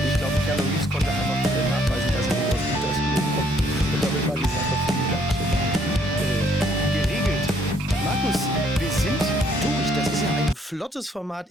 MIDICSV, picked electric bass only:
0, 0, Header, 1, 2, 480
1, 0, Start_track
1, 0, Tempo, 430416
1, 1130, Time_signature, 4, 2, 24, 8
1, 11740, End_track
2, 0, Start_track
2, 0, Title_t, "Picked electric bass"
2, 0, Program_c, 0, 34
2, 0, Note_on_c, 0, 31, 88
2, 162, Note_off_c, 0, 31, 0
2, 177, Note_on_c, 0, 31, 92
2, 392, Note_off_c, 0, 31, 0
2, 405, Note_on_c, 0, 31, 86
2, 626, Note_off_c, 0, 31, 0
2, 666, Note_on_c, 0, 31, 96
2, 878, Note_off_c, 0, 31, 0
2, 902, Note_on_c, 0, 31, 83
2, 1115, Note_off_c, 0, 31, 0
2, 1133, Note_on_c, 0, 36, 89
2, 1351, Note_off_c, 0, 36, 0
2, 1394, Note_on_c, 0, 36, 96
2, 1602, Note_off_c, 0, 36, 0
2, 1626, Note_on_c, 0, 36, 88
2, 1837, Note_off_c, 0, 36, 0
2, 1856, Note_on_c, 0, 36, 90
2, 2072, Note_off_c, 0, 36, 0
2, 2097, Note_on_c, 0, 36, 95
2, 2531, Note_off_c, 0, 36, 0
2, 2583, Note_on_c, 0, 46, 92
2, 2796, Note_off_c, 0, 46, 0
2, 2814, Note_on_c, 0, 38, 87
2, 3031, Note_off_c, 0, 38, 0
2, 3074, Note_on_c, 0, 38, 94
2, 3282, Note_off_c, 0, 38, 0
2, 3298, Note_on_c, 0, 38, 92
2, 3513, Note_off_c, 0, 38, 0
2, 3549, Note_on_c, 0, 38, 83
2, 3759, Note_off_c, 0, 38, 0
2, 3778, Note_on_c, 0, 38, 82
2, 3993, Note_off_c, 0, 38, 0
2, 4008, Note_on_c, 0, 38, 91
2, 4227, Note_off_c, 0, 38, 0
2, 4242, Note_on_c, 0, 38, 81
2, 4464, Note_off_c, 0, 38, 0
2, 4472, Note_on_c, 0, 38, 84
2, 4699, Note_off_c, 0, 38, 0
2, 4721, Note_on_c, 0, 39, 83
2, 4943, Note_off_c, 0, 39, 0
2, 4966, Note_on_c, 0, 29, 86
2, 5186, Note_off_c, 0, 29, 0
2, 5203, Note_on_c, 0, 29, 89
2, 5424, Note_off_c, 0, 29, 0
2, 5440, Note_on_c, 0, 29, 91
2, 5662, Note_off_c, 0, 29, 0
2, 5684, Note_on_c, 0, 29, 88
2, 5905, Note_off_c, 0, 29, 0
2, 6407, Note_on_c, 0, 39, 89
2, 6626, Note_off_c, 0, 39, 0
2, 6641, Note_on_c, 0, 31, 85
2, 6863, Note_off_c, 0, 31, 0
2, 6888, Note_on_c, 0, 31, 93
2, 7106, Note_off_c, 0, 31, 0
2, 7139, Note_on_c, 0, 31, 91
2, 7352, Note_off_c, 0, 31, 0
2, 7387, Note_on_c, 0, 31, 90
2, 7597, Note_off_c, 0, 31, 0
2, 7618, Note_on_c, 0, 31, 87
2, 7831, Note_off_c, 0, 31, 0
2, 7852, Note_on_c, 0, 31, 93
2, 8068, Note_off_c, 0, 31, 0
2, 8095, Note_on_c, 0, 31, 87
2, 8310, Note_off_c, 0, 31, 0
2, 8337, Note_on_c, 0, 31, 94
2, 8551, Note_off_c, 0, 31, 0
2, 8591, Note_on_c, 0, 31, 83
2, 8799, Note_off_c, 0, 31, 0
2, 8820, Note_on_c, 0, 36, 94
2, 9033, Note_off_c, 0, 36, 0
2, 9071, Note_on_c, 0, 36, 94
2, 9279, Note_off_c, 0, 36, 0
2, 9302, Note_on_c, 0, 36, 92
2, 9514, Note_off_c, 0, 36, 0
2, 9553, Note_on_c, 0, 36, 84
2, 9760, Note_off_c, 0, 36, 0
2, 10267, Note_on_c, 0, 37, 89
2, 10501, Note_off_c, 0, 37, 0
2, 10501, Note_on_c, 0, 38, 91
2, 10713, Note_off_c, 0, 38, 0
2, 10747, Note_on_c, 0, 38, 95
2, 10956, Note_off_c, 0, 38, 0
2, 10980, Note_on_c, 0, 38, 93
2, 11193, Note_off_c, 0, 38, 0
2, 11232, Note_on_c, 0, 38, 87
2, 11439, Note_off_c, 0, 38, 0
2, 11467, Note_on_c, 0, 38, 82
2, 11676, Note_off_c, 0, 38, 0
2, 11740, End_track
0, 0, End_of_file